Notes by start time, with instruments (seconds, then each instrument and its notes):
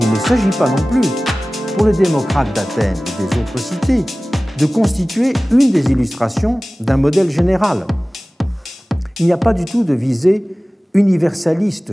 Already playing: analog synth pad D3 F3 A3 C4 A4 C5, ambient pad D4 G4 F5 A5
0.01 closed hi-hat, open hi-hat, shaker
0.15 closed hi-hat, shaker
0.26 kick, snare, clap, closed hi-hat, shaker
0.40 snare, shaker
0.52 closed hi-hat, open hi-hat, shaker
0.66 closed hi-hat, shaker
0.77 kick, closed hi-hat, shaker
0.92 shaker
1.03 closed hi-hat, open hi-hat, shaker
1.17 closed hi-hat, shaker
1.28 kick, snare, clap, closed hi-hat, open hi-hat, shaker
1.42 closed hi-hat, shaker
1.53 closed hi-hat, open hi-hat, shaker
1.68 snare, closed hi-hat, shaker
1.79 analog synth pad D4 E4, kick, closed hi-hat, shaker
1.93 shaker
2.05 snare, closed hi-hat, open hi-hat, shaker
2.18 shaker
2.29 kick, snare, closed hi-hat, shaker
2.44 snare
2.55 closed hi-hat, open hi-hat, shaker
2.70 snare, shaker
2.81 kick, closed hi-hat, shaker
2.95 shaker
3.06 snare, closed hi-hat, open hi-hat, shaker
3.19 shaker
3.32 kick, snare, closed hi-hat, shaker
3.46 snare, shaker
3.57 closed hi-hat, open hi-hat, shaker
3.71 snare, shaker
3.83 kick, closed hi-hat, shaker
3.97 shaker
4.08 closed hi-hat, open hi-hat, shaker
4.22 shaker
4.33 kick, snare, closed hi-hat, shaker
4.48 snare
4.59 closed hi-hat, open hi-hat, shaker
4.72 shaker
4.84 kick, closed hi-hat, shaker
4.98 shaker
5.09 closed hi-hat, open hi-hat, shaker
5.23 shaker
5.35 kick, snare, open hi-hat, shaker
5.50 shaker
5.60 closed hi-hat, open hi-hat, shaker
5.75 snare, shaker
5.86 kick
6.11 open hi-hat
6.37 kick
6.62 open hi-hat
6.88 kick
7.13 open hi-hat
7.38 kick
7.64 open hi-hat
7.89 kick
8.15 open hi-hat
8.40 kick
8.65 open hi-hat
8.91 kick
9.16 open hi-hat
9.42 kick
9.67 open hi-hat